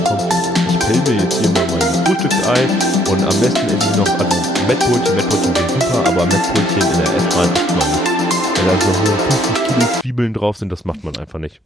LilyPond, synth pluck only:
\new Staff \with { instrumentName = "Synth pluck" } { \time 4/4 \key f \major \tempo 4 = 120 f''8 a''4 g''8 r4 e''8 f''8 | g''8 a''4 g''8 r4 e''8 f''8 | g''8 a''4 g''8 r4 d''8 e''8 | f''8 a''4 g''8 r4 f''8 g''8 |
a''8 c'''4 a''8 r4 e''8 f''8 | }